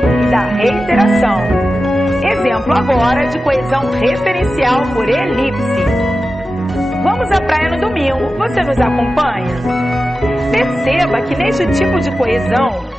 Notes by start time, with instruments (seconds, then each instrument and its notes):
0.03 cello B2, grand piano B3, flute D#5, frame drum
0.48 cello G#3
0.62 grand piano G#4, flute F#5
0.91 cello G#3, grand piano B3, flute E5, frame drum
1.36 cello B2, flute D#5
1.49 cello F#2, grand piano F#4, flute C#5, frame drum
1.79 grand piano C#4
1.94 cello F#2
2.07 frame drum
2.36 grand piano F#4, frame drum
2.66 cello F#2, grand piano B3, flute B4
2.95 cello B2, grand piano B3, flute D#5, frame drum
3.54 cello B2, grand piano F#4, frame drum
3.83 grand piano B3, flute C#5, frame drum
3.97 cello B2
4.41 cello C#3, grand piano G#4, flute B4, frame drum
4.71 grand piano B3
4.99 cello C#3, frame drum
5.28 grand piano G#4, frame drum
5.44 cello G#2
5.58 grand piano B3, flute C#5
5.86 cello F#2, grand piano A#3, flute E5, frame drum
6.45 cello F#2, grand piano F#4, frame drum
6.74 grand piano C#4, flute F#5, frame drum
6.88 cello F#2
7.31 cello E2, grand piano G#4, flute D#5, frame drum
7.61 grand piano B3
7.90 cello E2
8.19 grand piano G#4, frame drum
8.34 cello A#2
8.47 grand piano B3, flute E5
8.76 cello B2, grand piano B3, flute G#5, frame drum
9.35 cello B2, grand piano F#4, frame drum
9.63 grand piano B3, flute F#5, frame drum
9.79 cello B2
10.22 cello C#3, grand piano G#4, flute E5, frame drum
10.51 grand piano B3
10.80 cello C#3, frame drum
11.09 grand piano G#4, frame drum
11.24 cello C#3
11.39 grand piano B3, flute C#5
11.67 cello F#2, grand piano C#4, flute D#5, frame drum
11.96 flute E5
12.25 cello F#2, grand piano F#4, flute D#5, frame drum
12.54 grand piano A#3, flute C#5, frame drum